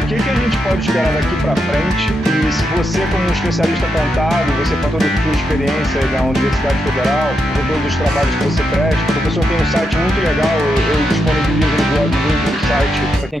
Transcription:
0.01 picked electric bass D2, distorted electric guitar D3 A3, kick, ride
0.19 picked electric bass C2, distorted electric guitar C3 G3 C4, snare, ride
0.36 picked electric bass D2, distorted electric guitar D3 A3 D4, kick, ride
0.53 picked electric bass C2, distorted electric guitar C3 G3 C4, kick, ride
0.70 picked electric bass D2, distorted electric guitar D3 A3, kick, ride
0.88 picked electric bass A#2, distorted electric guitar A#3 F4 A#4, snare, ride
1.05 picked electric bass D2, distorted electric guitar D3 A3 D4, kick, ride
1.22 picked electric bass E2, distorted electric guitar E3 B3 E4, kick, ride
1.40 picked electric bass D2, distorted electric guitar D3 A3, kick, ride
1.56 picked electric bass F2, distorted electric guitar F3 C4 F4, snare, ride
1.73 picked electric bass D2, distorted electric guitar D3 A3 D4, kick, ride
1.91 picked electric bass A2, distorted electric guitar A3 E4 A4, kick, ride
2.08 picked electric bass D2, distorted electric guitar D3 A3, kick, ride
2.25 picked electric bass C3, distorted electric guitar C4 G4 C5, snare, ride
2.42 picked electric bass D2, distorted electric guitar D3 A3 D4, kick, ride
2.59 picked electric bass A1, distorted electric guitar A2 E3 A3, kick, ride
2.77 picked electric bass A1, distorted electric guitar A2 E3, kick, ride
2.94 picked electric bass G1, distorted electric guitar G2 D3 G3, snare, ride
3.11 picked electric bass A1, distorted electric guitar A2 E3 A3, kick, ride
3.28 picked electric bass G1, distorted electric guitar G2 D3 G3, kick, ride
3.45 picked electric bass A1, distorted electric guitar A2 E3, kick, ride
3.62 picked electric bass F2, distorted electric guitar F3 C4 F4, snare, ride
3.79 picked electric bass A1, distorted electric guitar A2 E3 A3, kick, ride
3.97 picked electric bass B1, distorted electric guitar B2 F#3 B3, kick, ride
4.14 picked electric bass A1, distorted electric guitar A2 E3, kick, ride
4.31 picked electric bass C2, distorted electric guitar C3 G3 C4, snare, ride
4.48 picked electric bass A1, distorted electric guitar A2 E3 A3, kick, ride
4.66 picked electric bass E2, distorted electric guitar E3 B3 E4, kick, ride
4.83 picked electric bass A1, distorted electric guitar A2 E3, kick, ride
4.98 picked electric bass G2, distorted electric guitar G3 D4 G4, snare, ride
5.16 picked electric bass A1, distorted electric guitar A2 E3 A3, kick, ride
5.33 picked electric bass F1, distorted electric guitar F2 C3 F3, kick, ride
5.50 picked electric bass F1, distorted electric guitar F2 C3, kick, ride
5.67 picked electric bass D2, distorted electric guitar D3 A3 D4, snare, ride
5.84 picked electric bass F1, distorted electric guitar F2 C3 F3, kick, ride
6.00 picked electric bass D2, distorted electric guitar D3 A3 D4, kick, ride
6.18 picked electric bass F1, distorted electric guitar F2 C3, kick, ride
6.35 picked electric bass C2, distorted electric guitar C3 G3 C4, snare, ride
6.52 picked electric bass F1, distorted electric guitar F2 C3 F3, kick, ride
6.69 picked electric bass G1, distorted electric guitar G2 D3 G3, kick, ride
6.86 picked electric bass A1, distorted electric guitar A2 E3 A3, kick, ride
7.04 picked electric bass C2, distorted electric guitar C3 G3 C4, snare, ride
7.21 ride
7.37 picked electric bass C2, distorted electric guitar C3 G3 C4, kick, ride
7.55 picked electric bass C2, distorted electric guitar C3 G3 C4, kick, ride
7.72 picked electric bass F1, distorted electric guitar F2 C3 F3, snare
7.89 floor tom
8.06 picked electric bass A1, distorted electric guitar A2 E3 A3, kick, crash
8.23 picked electric bass B1, distorted electric guitar B2 F#3 B3, kick, ride
8.40 picked electric bass A1, distorted electric guitar A2 E3, snare, ride
8.57 picked electric bass C2, distorted electric guitar C3 G3 C4, kick, ride
8.67 snare
8.74 picked electric bass A1, distorted electric guitar A2 E3, kick, ride
8.91 picked electric bass A1, distorted electric guitar A2 E3 A3, kick, ride
9.08 picked electric bass C2, distorted electric guitar C3 G3 C4, snare, ride
9.25 picked electric bass A1, distorted electric guitar A2 E3, kick, ride
9.42 picked electric bass A1, distorted electric guitar A2 E3 A3, kick, ride
9.59 picked electric bass D2, distorted electric guitar D3 A3 D4, kick, ride
9.76 snare, ride
9.92 picked electric bass B1, distorted electric guitar B2 F#3 B3, kick, ride
10.09 picked electric bass C2, distorted electric guitar C3 G3 C4, kick, ride
10.26 picked electric bass D2, distorted electric guitar D3 A3 D4, kick, ride
10.43 picked electric bass A1, distorted electric guitar A2 E3 A3, snare, ride
10.60 ride
10.76 picked electric bass A1, distorted electric guitar A2 E3 A3, kick, ride
10.94 picked electric bass B1, distorted electric guitar B2 F#3 B3, kick, ride
11.10 picked electric bass A1, distorted electric guitar A2 E3, snare, ride
11.27 picked electric bass C2, distorted electric guitar C3 G3 C4, kick, ride
11.44 picked electric bass A1, distorted electric guitar A2 E3, kick, ride
11.62 picked electric bass A1, distorted electric guitar A2 E3 A3, kick, ride
11.78 picked electric bass C2, distorted electric guitar C3 G3 C4, snare, ride
11.95 picked electric bass A1, distorted electric guitar A2 E3, kick, ride
12.12 picked electric bass A1, distorted electric guitar A2 E3 A3, kick, ride
12.29 picked electric bass D2, distorted electric guitar D3 A3 D4, kick, ride
12.46 snare, ride
12.63 picked electric bass B1, distorted electric guitar B2 F#3 B3, kick, ride
12.79 picked electric bass G1, distorted electric guitar G2 D3 G3, kick, ride
12.97 ride
13.14 kick, crash

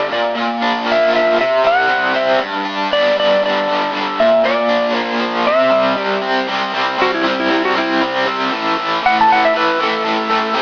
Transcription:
0.09 overdriven electric guitar A#2, electric slide guitar D5
0.35 overdriven electric guitar A#2
0.62 overdriven electric guitar D4
0.86 overdriven electric guitar A#3
0.92 electric slide guitar E5
1.13 overdriven electric guitar F3, electric slide guitar E5
1.38 overdriven electric guitar C3, electric slide guitar E5
1.64 overdriven electric guitar G3, electric slide guitar F#5
1.89 overdriven electric guitar C3
2.15 overdriven electric guitar C4, electric slide guitar E5
2.40 overdriven electric guitar G2
2.65 overdriven electric guitar D4
2.91 overdriven electric guitar B3, electric slide guitar D5
3.16 overdriven electric guitar G3, electric slide guitar D5
3.42 overdriven electric guitar D3, electric slide guitar D5
3.68 overdriven electric guitar G3
3.92 overdriven electric guitar D3
4.19 overdriven electric guitar A#2, electric slide guitar E5
4.45 overdriven electric guitar A#2, electric slide guitar D5
4.70 overdriven electric guitar D4
4.95 overdriven electric guitar A#3, electric slide guitar C5
5.20 overdriven electric guitar F3
5.45 overdriven electric guitar C3, electric slide guitar E5
5.71 overdriven electric guitar G3
5.97 overdriven electric guitar C3, electric slide guitar D5
6.22 overdriven electric guitar C4
6.47 overdriven electric guitar C3 G3 C4
6.73 overdriven electric guitar C3 G3 C4
6.98 overdriven electric guitar C3 G3 C4, electric slide guitar F#4
7.14 electric slide guitar E4
7.24 overdriven electric guitar C3 G3 C4
7.40 electric slide guitar E4
7.49 overdriven electric guitar C3 G3 C4
7.65 electric slide guitar F#4
7.75 overdriven electric guitar C3 G3 C4, electric slide guitar E4
8.01 overdriven electric guitar C3 G3 C4
8.27 overdriven electric guitar C3 G3 C4
8.52 overdriven electric guitar A2 E3 A3
8.78 overdriven electric guitar A2 E3 A3
9.02 overdriven electric guitar A2 E3 A3, electric slide guitar F#5
9.21 electric slide guitar A5
9.28 overdriven electric guitar A2 E3 A3, electric slide guitar F#5
9.45 electric slide guitar E5
9.54 overdriven electric guitar A2 E3 A3, electric slide guitar B4
9.79 overdriven electric guitar A2 E3 A3
9.83 electric slide guitar A4
10.04 overdriven electric guitar A2 E3 A3
10.29 overdriven electric guitar A2 E3 A3
10.54 overdriven electric guitar C3 G3 C4

